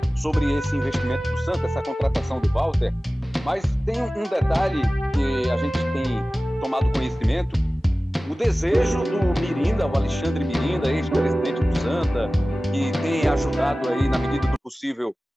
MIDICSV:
0, 0, Header, 1, 6, 480
1, 0, Start_track
1, 0, Key_signature, 1, "minor"
1, 0, Tempo, 600000
1, 1230, Time_signature, 4, 2, 24, 8
1, 11650, End_track
2, 0, Start_track
2, 0, Title_t, "Trumpet"
2, 0, Program_c, 0, 56
2, 270, Note_on_c, 0, 71, 100
2, 718, Note_off_c, 0, 71, 0
2, 755, Note_on_c, 0, 71, 100
2, 1236, Note_on_c, 0, 69, 94
2, 1248, Note_off_c, 0, 71, 0
2, 1668, Note_off_c, 0, 69, 0
2, 1668, Note_on_c, 0, 69, 52
2, 1734, Note_on_c, 0, 67, 72
2, 1746, Note_off_c, 0, 69, 0
2, 2203, Note_off_c, 0, 67, 0
2, 3156, Note_on_c, 0, 64, 85
2, 3378, Note_off_c, 0, 64, 0
2, 3391, Note_on_c, 0, 67, 93
2, 4120, Note_on_c, 0, 71, 103
2, 4132, Note_off_c, 0, 67, 0
2, 4364, Note_on_c, 0, 72, 108
2, 4376, Note_off_c, 0, 71, 0
2, 4852, Note_on_c, 0, 67, 87
2, 4864, Note_off_c, 0, 72, 0
2, 5088, Note_on_c, 0, 69, 94
2, 5100, Note_off_c, 0, 67, 0
2, 6042, Note_off_c, 0, 69, 0
2, 10853, Note_on_c, 0, 64, 96
2, 11099, Note_on_c, 0, 67, 94
2, 11111, Note_off_c, 0, 64, 0
2, 11650, Note_off_c, 0, 67, 0
2, 11650, End_track
3, 0, Start_track
3, 0, Title_t, "Upright piano"
3, 0, Program_c, 1, 0
3, 6974, Note_on_c, 1, 62, 70
3, 6988, Note_on_c, 1, 66, 63
3, 6999, Note_on_c, 1, 67, 66
3, 7017, Note_on_c, 1, 71, 80
3, 7164, Control_c, 1, 64, 127
3, 8870, Note_off_c, 1, 62, 0
3, 8878, Note_off_c, 1, 66, 0
3, 8883, Note_off_c, 1, 67, 0
3, 8891, Note_on_c, 1, 62, 77
3, 8892, Note_off_c, 1, 71, 0
3, 8901, Note_on_c, 1, 66, 67
3, 8917, Note_on_c, 1, 67, 63
3, 8933, Note_on_c, 1, 71, 81
3, 10547, Note_off_c, 1, 62, 0
3, 10552, Note_off_c, 1, 66, 0
3, 10560, Note_off_c, 1, 67, 0
3, 10568, Note_off_c, 1, 71, 0
3, 10568, Note_on_c, 1, 62, 72
3, 10583, Note_on_c, 1, 64, 61
3, 10594, Note_on_c, 1, 67, 65
3, 10601, Control_c, 1, 64, 0
3, 10605, Note_on_c, 1, 71, 81
3, 10751, Control_c, 1, 64, 127
3, 11650, Note_off_c, 1, 62, 0
3, 11650, Note_off_c, 1, 64, 0
3, 11650, Note_off_c, 1, 67, 0
3, 11650, Note_off_c, 1, 71, 0
3, 11650, End_track
4, 0, Start_track
4, 0, Title_t, "Clean electric guitar"
4, 0, Program_c, 2, 27
4, 6988, Note_on_c, 2, 52, 89
4, 6995, Note_on_c, 2, 59, 86
4, 6996, Note_on_c, 2, 62, 97
4, 7004, Note_on_c, 2, 67, 94
4, 7218, Note_off_c, 2, 52, 0
4, 7228, Note_on_c, 2, 52, 60
4, 7229, Note_off_c, 2, 59, 0
4, 7236, Note_off_c, 2, 62, 0
4, 7238, Note_on_c, 2, 59, 61
4, 7239, Note_off_c, 2, 67, 0
4, 7248, Note_on_c, 2, 62, 67
4, 7254, Note_on_c, 2, 67, 63
4, 7346, Note_off_c, 2, 67, 0
4, 7355, Note_on_c, 2, 67, 61
4, 7362, Note_off_c, 2, 62, 0
4, 7363, Note_off_c, 2, 52, 0
4, 7368, Note_off_c, 2, 59, 0
4, 7371, Note_on_c, 2, 62, 55
4, 7386, Note_on_c, 2, 59, 45
4, 7460, Note_off_c, 2, 59, 0
4, 7461, Note_on_c, 2, 52, 81
4, 7465, Note_off_c, 2, 62, 0
4, 7469, Note_off_c, 2, 67, 0
4, 7470, Note_on_c, 2, 59, 84
4, 7475, Note_on_c, 2, 62, 86
4, 7478, Note_on_c, 2, 67, 87
4, 7696, Note_off_c, 2, 52, 0
4, 7701, Note_off_c, 2, 59, 0
4, 7706, Note_on_c, 2, 52, 67
4, 7709, Note_off_c, 2, 62, 0
4, 7711, Note_on_c, 2, 59, 65
4, 7716, Note_off_c, 2, 67, 0
4, 7719, Note_on_c, 2, 62, 70
4, 7729, Note_on_c, 2, 67, 69
4, 8067, Note_off_c, 2, 67, 0
4, 8076, Note_on_c, 2, 67, 52
4, 8082, Note_off_c, 2, 52, 0
4, 8083, Note_off_c, 2, 62, 0
4, 8084, Note_off_c, 2, 59, 0
4, 8092, Note_on_c, 2, 62, 43
4, 8101, Note_on_c, 2, 59, 40
4, 8416, Note_off_c, 2, 59, 0
4, 8421, Note_on_c, 2, 52, 85
4, 8424, Note_off_c, 2, 62, 0
4, 8426, Note_on_c, 2, 59, 86
4, 8429, Note_off_c, 2, 67, 0
4, 8434, Note_on_c, 2, 62, 93
4, 8438, Note_on_c, 2, 67, 89
4, 8650, Note_off_c, 2, 52, 0
4, 8659, Note_on_c, 2, 52, 61
4, 8662, Note_off_c, 2, 59, 0
4, 8672, Note_on_c, 2, 59, 70
4, 8673, Note_off_c, 2, 62, 0
4, 8675, Note_off_c, 2, 67, 0
4, 8683, Note_on_c, 2, 62, 65
4, 8687, Note_on_c, 2, 67, 70
4, 8792, Note_off_c, 2, 67, 0
4, 8798, Note_off_c, 2, 52, 0
4, 8802, Note_on_c, 2, 67, 60
4, 8804, Note_off_c, 2, 59, 0
4, 8807, Note_off_c, 2, 62, 0
4, 8816, Note_on_c, 2, 62, 51
4, 8826, Note_on_c, 2, 59, 50
4, 8903, Note_on_c, 2, 52, 90
4, 8904, Note_off_c, 2, 59, 0
4, 8908, Note_off_c, 2, 62, 0
4, 8911, Note_off_c, 2, 67, 0
4, 8914, Note_on_c, 2, 59, 85
4, 8918, Note_on_c, 2, 62, 100
4, 8921, Note_on_c, 2, 67, 98
4, 9029, Note_off_c, 2, 67, 0
4, 9038, Note_on_c, 2, 67, 52
4, 9040, Note_off_c, 2, 52, 0
4, 9044, Note_off_c, 2, 62, 0
4, 9045, Note_off_c, 2, 59, 0
4, 9053, Note_on_c, 2, 62, 47
4, 9065, Note_on_c, 2, 59, 47
4, 9137, Note_off_c, 2, 59, 0
4, 9138, Note_on_c, 2, 52, 67
4, 9147, Note_off_c, 2, 62, 0
4, 9147, Note_on_c, 2, 59, 68
4, 9149, Note_off_c, 2, 67, 0
4, 9157, Note_on_c, 2, 62, 62
4, 9162, Note_on_c, 2, 67, 74
4, 9259, Note_off_c, 2, 67, 0
4, 9268, Note_off_c, 2, 62, 0
4, 9269, Note_on_c, 2, 67, 61
4, 9277, Note_off_c, 2, 52, 0
4, 9278, Note_on_c, 2, 62, 53
4, 9279, Note_off_c, 2, 59, 0
4, 9289, Note_on_c, 2, 59, 49
4, 9372, Note_off_c, 2, 59, 0
4, 9377, Note_on_c, 2, 52, 80
4, 9382, Note_off_c, 2, 62, 0
4, 9382, Note_on_c, 2, 59, 83
4, 9384, Note_off_c, 2, 67, 0
4, 9392, Note_on_c, 2, 62, 90
4, 9398, Note_on_c, 2, 67, 86
4, 9606, Note_off_c, 2, 52, 0
4, 9615, Note_on_c, 2, 52, 63
4, 9617, Note_off_c, 2, 59, 0
4, 9619, Note_off_c, 2, 62, 0
4, 9627, Note_on_c, 2, 59, 60
4, 9629, Note_on_c, 2, 62, 69
4, 9632, Note_off_c, 2, 67, 0
4, 9642, Note_on_c, 2, 67, 69
4, 9981, Note_off_c, 2, 67, 0
4, 9991, Note_on_c, 2, 67, 57
4, 9993, Note_off_c, 2, 62, 0
4, 9995, Note_off_c, 2, 52, 0
4, 10000, Note_off_c, 2, 59, 0
4, 10002, Note_on_c, 2, 62, 48
4, 10015, Note_on_c, 2, 59, 50
4, 10223, Note_off_c, 2, 67, 0
4, 10233, Note_on_c, 2, 67, 53
4, 10240, Note_off_c, 2, 62, 0
4, 10248, Note_off_c, 2, 59, 0
4, 10250, Note_on_c, 2, 62, 54
4, 10262, Note_on_c, 2, 59, 48
4, 10340, Note_on_c, 2, 52, 81
4, 10341, Note_off_c, 2, 59, 0
4, 10345, Note_off_c, 2, 67, 0
4, 10346, Note_off_c, 2, 62, 0
4, 10351, Note_on_c, 2, 59, 83
4, 10356, Note_on_c, 2, 62, 95
4, 10363, Note_on_c, 2, 67, 98
4, 10571, Note_off_c, 2, 59, 0
4, 10576, Note_on_c, 2, 48, 67
4, 10580, Note_on_c, 2, 59, 61
4, 10585, Note_off_c, 2, 52, 0
4, 10589, Note_off_c, 2, 62, 0
4, 10589, Note_off_c, 2, 67, 0
4, 10592, Note_on_c, 2, 64, 63
4, 10599, Note_on_c, 2, 67, 71
4, 10699, Note_off_c, 2, 67, 0
4, 10709, Note_on_c, 2, 67, 57
4, 10714, Note_off_c, 2, 48, 0
4, 10715, Note_off_c, 2, 64, 0
4, 10717, Note_off_c, 2, 59, 0
4, 10724, Note_on_c, 2, 64, 49
4, 10736, Note_on_c, 2, 59, 45
4, 10817, Note_off_c, 2, 59, 0
4, 10822, Note_on_c, 2, 48, 85
4, 10823, Note_off_c, 2, 67, 0
4, 10827, Note_off_c, 2, 64, 0
4, 10827, Note_on_c, 2, 59, 82
4, 10837, Note_on_c, 2, 64, 79
4, 10840, Note_on_c, 2, 67, 89
4, 10944, Note_off_c, 2, 67, 0
4, 10953, Note_on_c, 2, 67, 46
4, 10955, Note_off_c, 2, 64, 0
4, 10957, Note_off_c, 2, 48, 0
4, 10959, Note_off_c, 2, 59, 0
4, 10965, Note_on_c, 2, 64, 40
4, 10980, Note_on_c, 2, 59, 42
4, 11053, Note_on_c, 2, 48, 59
4, 11056, Note_off_c, 2, 59, 0
4, 11065, Note_off_c, 2, 64, 0
4, 11065, Note_off_c, 2, 67, 0
4, 11065, Note_on_c, 2, 59, 54
4, 11074, Note_on_c, 2, 64, 53
4, 11076, Note_on_c, 2, 67, 61
4, 11180, Note_off_c, 2, 67, 0
4, 11189, Note_on_c, 2, 67, 52
4, 11192, Note_off_c, 2, 48, 0
4, 11193, Note_off_c, 2, 64, 0
4, 11198, Note_off_c, 2, 59, 0
4, 11203, Note_on_c, 2, 64, 51
4, 11212, Note_on_c, 2, 59, 42
4, 11297, Note_off_c, 2, 59, 0
4, 11302, Note_off_c, 2, 67, 0
4, 11304, Note_off_c, 2, 64, 0
4, 11305, Note_on_c, 2, 48, 76
4, 11307, Note_on_c, 2, 59, 76
4, 11314, Note_on_c, 2, 64, 76
4, 11321, Note_on_c, 2, 67, 80
4, 11526, Note_off_c, 2, 48, 0
4, 11536, Note_on_c, 2, 48, 55
4, 11537, Note_off_c, 2, 59, 0
4, 11547, Note_off_c, 2, 64, 0
4, 11547, Note_on_c, 2, 59, 63
4, 11551, Note_off_c, 2, 67, 0
4, 11556, Note_on_c, 2, 64, 62
4, 11560, Note_on_c, 2, 67, 56
4, 11650, Note_off_c, 2, 48, 0
4, 11650, Note_off_c, 2, 59, 0
4, 11650, Note_off_c, 2, 64, 0
4, 11650, Note_off_c, 2, 67, 0
4, 11650, End_track
5, 0, Start_track
5, 0, Title_t, "Fingered electric bass"
5, 0, Program_c, 3, 33
5, 21, Note_on_c, 3, 35, 85
5, 216, Note_off_c, 3, 35, 0
5, 266, Note_on_c, 3, 31, 86
5, 459, Note_off_c, 3, 31, 0
5, 511, Note_on_c, 3, 31, 84
5, 702, Note_off_c, 3, 31, 0
5, 753, Note_on_c, 3, 30, 89
5, 943, Note_off_c, 3, 30, 0
5, 991, Note_on_c, 3, 27, 78
5, 1183, Note_off_c, 3, 27, 0
5, 1233, Note_on_c, 3, 28, 103
5, 1424, Note_off_c, 3, 28, 0
5, 1613, Note_on_c, 3, 28, 93
5, 1887, Note_off_c, 3, 28, 0
5, 1946, Note_on_c, 3, 31, 82
5, 2141, Note_off_c, 3, 31, 0
5, 2193, Note_on_c, 3, 33, 75
5, 2385, Note_off_c, 3, 33, 0
5, 2443, Note_on_c, 3, 35, 82
5, 2823, Note_off_c, 3, 35, 0
5, 2910, Note_on_c, 3, 36, 86
5, 3296, Note_off_c, 3, 36, 0
5, 3533, Note_on_c, 3, 36, 101
5, 3809, Note_off_c, 3, 36, 0
5, 3867, Note_on_c, 3, 36, 87
5, 4062, Note_off_c, 3, 36, 0
5, 4112, Note_on_c, 3, 43, 82
5, 4305, Note_off_c, 3, 43, 0
5, 4353, Note_on_c, 3, 40, 78
5, 4546, Note_off_c, 3, 40, 0
5, 4590, Note_on_c, 3, 40, 90
5, 4784, Note_off_c, 3, 40, 0
5, 4824, Note_on_c, 3, 34, 77
5, 5021, Note_off_c, 3, 34, 0
5, 5071, Note_on_c, 3, 35, 96
5, 5265, Note_off_c, 3, 35, 0
5, 5453, Note_on_c, 3, 35, 86
5, 5729, Note_off_c, 3, 35, 0
5, 5790, Note_on_c, 3, 35, 81
5, 5984, Note_off_c, 3, 35, 0
5, 6037, Note_on_c, 3, 39, 80
5, 6228, Note_off_c, 3, 39, 0
5, 6275, Note_on_c, 3, 42, 79
5, 6659, Note_off_c, 3, 42, 0
5, 6756, Note_on_c, 3, 39, 80
5, 6948, Note_off_c, 3, 39, 0
5, 6995, Note_on_c, 3, 40, 98
5, 7187, Note_off_c, 3, 40, 0
5, 7374, Note_on_c, 3, 40, 96
5, 7457, Note_off_c, 3, 40, 0
5, 7475, Note_on_c, 3, 47, 77
5, 7667, Note_off_c, 3, 47, 0
5, 7714, Note_on_c, 3, 43, 85
5, 7906, Note_off_c, 3, 43, 0
5, 7959, Note_on_c, 3, 43, 85
5, 8149, Note_off_c, 3, 43, 0
5, 8199, Note_on_c, 3, 40, 75
5, 8388, Note_off_c, 3, 40, 0
5, 8435, Note_on_c, 3, 38, 93
5, 8626, Note_off_c, 3, 38, 0
5, 8673, Note_on_c, 3, 39, 85
5, 8864, Note_off_c, 3, 39, 0
5, 8911, Note_on_c, 3, 40, 96
5, 9103, Note_off_c, 3, 40, 0
5, 9293, Note_on_c, 3, 40, 95
5, 9627, Note_off_c, 3, 40, 0
5, 9627, Note_on_c, 3, 42, 87
5, 9821, Note_off_c, 3, 42, 0
5, 9872, Note_on_c, 3, 43, 80
5, 10063, Note_off_c, 3, 43, 0
5, 10111, Note_on_c, 3, 43, 81
5, 10494, Note_off_c, 3, 43, 0
5, 10587, Note_on_c, 3, 36, 91
5, 10971, Note_off_c, 3, 36, 0
5, 11204, Note_on_c, 3, 36, 96
5, 11480, Note_off_c, 3, 36, 0
5, 11537, Note_on_c, 3, 36, 89
5, 11650, Note_off_c, 3, 36, 0
5, 11650, End_track
6, 0, Start_track
6, 0, Title_t, "Drums"
6, 23, Note_on_c, 9, 36, 79
6, 27, Note_on_c, 9, 42, 66
6, 103, Note_off_c, 9, 36, 0
6, 107, Note_off_c, 9, 42, 0
6, 267, Note_on_c, 9, 36, 76
6, 269, Note_on_c, 9, 42, 80
6, 347, Note_off_c, 9, 36, 0
6, 349, Note_off_c, 9, 42, 0
6, 511, Note_on_c, 9, 42, 79
6, 591, Note_off_c, 9, 42, 0
6, 653, Note_on_c, 9, 38, 30
6, 733, Note_off_c, 9, 38, 0
6, 743, Note_on_c, 9, 42, 81
6, 753, Note_on_c, 9, 38, 107
6, 823, Note_off_c, 9, 42, 0
6, 833, Note_off_c, 9, 38, 0
6, 997, Note_on_c, 9, 42, 77
6, 1077, Note_off_c, 9, 42, 0
6, 1232, Note_on_c, 9, 42, 88
6, 1312, Note_off_c, 9, 42, 0
6, 1478, Note_on_c, 9, 42, 68
6, 1558, Note_off_c, 9, 42, 0
6, 1611, Note_on_c, 9, 36, 85
6, 1691, Note_off_c, 9, 36, 0
6, 1718, Note_on_c, 9, 42, 95
6, 1726, Note_on_c, 9, 38, 99
6, 1798, Note_off_c, 9, 42, 0
6, 1806, Note_off_c, 9, 38, 0
6, 1947, Note_on_c, 9, 36, 85
6, 1953, Note_on_c, 9, 42, 65
6, 2027, Note_off_c, 9, 36, 0
6, 2033, Note_off_c, 9, 42, 0
6, 2189, Note_on_c, 9, 42, 84
6, 2191, Note_on_c, 9, 36, 72
6, 2269, Note_off_c, 9, 42, 0
6, 2271, Note_off_c, 9, 36, 0
6, 2435, Note_on_c, 9, 42, 79
6, 2515, Note_off_c, 9, 42, 0
6, 2579, Note_on_c, 9, 38, 32
6, 2659, Note_off_c, 9, 38, 0
6, 2673, Note_on_c, 9, 42, 84
6, 2683, Note_on_c, 9, 38, 113
6, 2753, Note_off_c, 9, 42, 0
6, 2763, Note_off_c, 9, 38, 0
6, 2912, Note_on_c, 9, 36, 103
6, 2912, Note_on_c, 9, 42, 76
6, 2992, Note_off_c, 9, 36, 0
6, 2992, Note_off_c, 9, 42, 0
6, 3154, Note_on_c, 9, 42, 92
6, 3234, Note_off_c, 9, 42, 0
6, 3400, Note_on_c, 9, 42, 69
6, 3480, Note_off_c, 9, 42, 0
6, 3532, Note_on_c, 9, 36, 84
6, 3612, Note_off_c, 9, 36, 0
6, 3638, Note_on_c, 9, 42, 96
6, 3646, Note_on_c, 9, 38, 109
6, 3718, Note_off_c, 9, 42, 0
6, 3726, Note_off_c, 9, 38, 0
6, 3866, Note_on_c, 9, 36, 86
6, 3870, Note_on_c, 9, 42, 70
6, 3946, Note_off_c, 9, 36, 0
6, 3950, Note_off_c, 9, 42, 0
6, 4110, Note_on_c, 9, 36, 75
6, 4110, Note_on_c, 9, 42, 85
6, 4190, Note_off_c, 9, 36, 0
6, 4190, Note_off_c, 9, 42, 0
6, 4351, Note_on_c, 9, 42, 77
6, 4431, Note_off_c, 9, 42, 0
6, 4496, Note_on_c, 9, 38, 30
6, 4576, Note_off_c, 9, 38, 0
6, 4589, Note_on_c, 9, 42, 82
6, 4599, Note_on_c, 9, 38, 115
6, 4669, Note_off_c, 9, 42, 0
6, 4679, Note_off_c, 9, 38, 0
6, 4836, Note_on_c, 9, 42, 82
6, 4916, Note_off_c, 9, 42, 0
6, 5070, Note_on_c, 9, 42, 96
6, 5150, Note_off_c, 9, 42, 0
6, 5316, Note_on_c, 9, 42, 67
6, 5396, Note_off_c, 9, 42, 0
6, 5451, Note_on_c, 9, 36, 82
6, 5531, Note_off_c, 9, 36, 0
6, 5555, Note_on_c, 9, 42, 93
6, 5563, Note_on_c, 9, 38, 104
6, 5635, Note_off_c, 9, 42, 0
6, 5643, Note_off_c, 9, 38, 0
6, 5788, Note_on_c, 9, 36, 83
6, 5791, Note_on_c, 9, 42, 63
6, 5868, Note_off_c, 9, 36, 0
6, 5871, Note_off_c, 9, 42, 0
6, 6034, Note_on_c, 9, 36, 82
6, 6037, Note_on_c, 9, 42, 84
6, 6114, Note_off_c, 9, 36, 0
6, 6117, Note_off_c, 9, 42, 0
6, 6275, Note_on_c, 9, 36, 83
6, 6275, Note_on_c, 9, 42, 77
6, 6355, Note_off_c, 9, 36, 0
6, 6355, Note_off_c, 9, 42, 0
6, 6511, Note_on_c, 9, 42, 85
6, 6521, Note_on_c, 9, 38, 114
6, 6591, Note_off_c, 9, 42, 0
6, 6601, Note_off_c, 9, 38, 0
6, 6753, Note_on_c, 9, 36, 87
6, 6756, Note_on_c, 9, 42, 79
6, 6833, Note_off_c, 9, 36, 0
6, 6836, Note_off_c, 9, 42, 0
6, 6996, Note_on_c, 9, 36, 94
6, 6997, Note_on_c, 9, 42, 92
6, 7076, Note_off_c, 9, 36, 0
6, 7077, Note_off_c, 9, 42, 0
6, 7243, Note_on_c, 9, 42, 72
6, 7323, Note_off_c, 9, 42, 0
6, 7374, Note_on_c, 9, 36, 86
6, 7454, Note_off_c, 9, 36, 0
6, 7485, Note_on_c, 9, 42, 88
6, 7494, Note_on_c, 9, 38, 107
6, 7565, Note_off_c, 9, 42, 0
6, 7574, Note_off_c, 9, 38, 0
6, 7711, Note_on_c, 9, 36, 84
6, 7718, Note_on_c, 9, 42, 66
6, 7791, Note_off_c, 9, 36, 0
6, 7798, Note_off_c, 9, 42, 0
6, 7957, Note_on_c, 9, 36, 71
6, 7959, Note_on_c, 9, 42, 84
6, 8037, Note_off_c, 9, 36, 0
6, 8039, Note_off_c, 9, 42, 0
6, 8200, Note_on_c, 9, 42, 83
6, 8280, Note_off_c, 9, 42, 0
6, 8336, Note_on_c, 9, 38, 31
6, 8416, Note_off_c, 9, 38, 0
6, 8431, Note_on_c, 9, 42, 78
6, 8441, Note_on_c, 9, 38, 117
6, 8511, Note_off_c, 9, 42, 0
6, 8521, Note_off_c, 9, 38, 0
6, 8678, Note_on_c, 9, 42, 78
6, 8758, Note_off_c, 9, 42, 0
6, 8918, Note_on_c, 9, 42, 90
6, 8998, Note_off_c, 9, 42, 0
6, 9161, Note_on_c, 9, 42, 71
6, 9241, Note_off_c, 9, 42, 0
6, 9292, Note_on_c, 9, 36, 84
6, 9372, Note_off_c, 9, 36, 0
6, 9399, Note_on_c, 9, 42, 92
6, 9407, Note_on_c, 9, 38, 113
6, 9479, Note_off_c, 9, 42, 0
6, 9487, Note_off_c, 9, 38, 0
6, 9626, Note_on_c, 9, 36, 80
6, 9627, Note_on_c, 9, 42, 71
6, 9706, Note_off_c, 9, 36, 0
6, 9707, Note_off_c, 9, 42, 0
6, 9870, Note_on_c, 9, 36, 78
6, 9870, Note_on_c, 9, 42, 86
6, 9950, Note_off_c, 9, 36, 0
6, 9950, Note_off_c, 9, 42, 0
6, 10112, Note_on_c, 9, 42, 82
6, 10192, Note_off_c, 9, 42, 0
6, 10254, Note_on_c, 9, 38, 30
6, 10334, Note_off_c, 9, 38, 0
6, 10346, Note_on_c, 9, 42, 84
6, 10356, Note_on_c, 9, 38, 111
6, 10426, Note_off_c, 9, 42, 0
6, 10436, Note_off_c, 9, 38, 0
6, 10584, Note_on_c, 9, 42, 88
6, 10587, Note_on_c, 9, 36, 102
6, 10664, Note_off_c, 9, 42, 0
6, 10667, Note_off_c, 9, 36, 0
6, 10823, Note_on_c, 9, 42, 96
6, 10903, Note_off_c, 9, 42, 0
6, 11070, Note_on_c, 9, 42, 72
6, 11150, Note_off_c, 9, 42, 0
6, 11204, Note_on_c, 9, 36, 78
6, 11284, Note_off_c, 9, 36, 0
6, 11306, Note_on_c, 9, 42, 86
6, 11314, Note_on_c, 9, 38, 104
6, 11386, Note_off_c, 9, 42, 0
6, 11394, Note_off_c, 9, 38, 0
6, 11539, Note_on_c, 9, 36, 81
6, 11540, Note_on_c, 9, 42, 68
6, 11619, Note_off_c, 9, 36, 0
6, 11620, Note_off_c, 9, 42, 0
6, 11650, End_track
0, 0, End_of_file